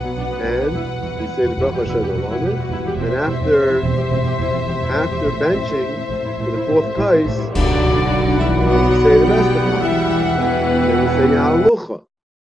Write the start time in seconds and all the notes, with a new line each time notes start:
Already playing: F#3 D4 B4 F#5
0.02 B2 F#3
0.17 B1 B2 D4
0.31 B2 B3
0.45 B1 B2 F#3
0.59 B2 D4
0.73 E1 E2 G3 E4 F#4
1.01 E1 E2 F#4
1.15 E2 E4
1.43 E2 F#4
1.57 E1 E2 E4
1.71 E2 G4
1.86 E1 E2 E4
2.00 E2 G4
2.14 E1 E2 F#4
2.27 E2 E4
2.42 E1 E2 G4
2.56 E2 F#4
2.70 E1 E2 E4
2.85 E2 G4
2.97 E1 E2 C4 G4 C5 E5
3.27 E1 E2 E4
3.40 E2 C4
3.68 E2 E4
3.82 E1 E2 C4
3.97 E2 G4
4.11 E1 E2 C4
4.24 E2 G4
4.38 E1 E2 E4
4.52 E2 C4
4.67 E1 E2 G4
4.82 E2 E4
4.96 E1 E2 C4
5.11 E2 G4
5.24 A1 A2 A3 E4
5.53 A1 A2 C4
5.67 A2 A3
5.96 A2 C4
6.11 A1 A2 A3
6.25 A2 E4
6.39 A1 A2 A3
6.54 A2 E4
6.68 A1 A2 C4
6.83 A2 A3
6.97 A1 A2 E4
7.12 A2 C4
7.26 A1 A2 A3
7.39 A2 E4
7.53 B1 D3 F#3 D4 D5 F#5 B5, concert bass drum, crash
8.38 E3 G3 E4 E5
8.66 F#3 B3 F#4 F#5
9.23 G3 B3 G4 G5
9.65 F#3 A3 F#4 F#5
9.80 E1 E2 E3 G3 E4 E5 G5
10.37 B2 E3 B3 B4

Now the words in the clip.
and we say the bracha shagalanu. Then after after benching for the fourth kais, uh, we say the rest of Halal. And then we say Yahalucha